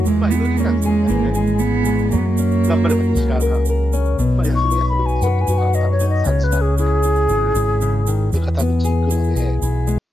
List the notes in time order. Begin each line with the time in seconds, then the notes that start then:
0.04 E2 E3 G#3, shaker
0.30 G#3 B3, shaker
0.45 shaker
0.57 A#3 C#4, shaker
0.82 G#3 G#4, shaker
1.08 G#1 E3 A#3, shaker
1.34 G#3 G#4, shaker
1.47 shaker
1.59 B3 E4, shaker
1.85 G#3, shaker
1.98 shaker
2.11 F#2 F#3 A#3, shaker
2.18 B3
2.25 A#3
2.38 C#4, shaker
2.51 shaker
2.64 F#4, shaker
2.90 A#4, shaker
3.03 shaker
3.15 C#2 C#3, shaker
3.40 A#4, shaker
3.54 shaker
3.65 A#4, shaker
3.93 C#4, shaker
4.05 shaker
4.18 B1 B2, shaker
4.44 D#4, shaker
4.55 C#6
4.71 B4, shaker
4.89 B5
4.99 F#4
5.06 G#5, shaker
5.21 F#2 B4 F#5, shaker
5.41 G#5
5.47 F#2 F#4, shaker
5.58 F#5
5.74 F#3 D#5, shaker
5.91 C#5
6.00 D#4, shaker
6.10 D#5
6.25 C#2 C#3 C#5, shaker
6.44 B4
6.52 C#4, shaker
6.61 G#4
6.78 E4 G#4, shaker
7.03 E4, shaker
7.15 shaker
7.28 G#1 E4, shaker
7.54 G#1 E4, shaker
7.81 C#3, shaker
8.07 D#3, shaker
8.32 E2 E3, shaker
8.59 B3, shaker
8.84 G#4, shaker
9.11 E4, shaker
9.24 shaker
9.35 B1 G#4, shaker
9.61 B1 E4, shaker
9.87 G#3, shaker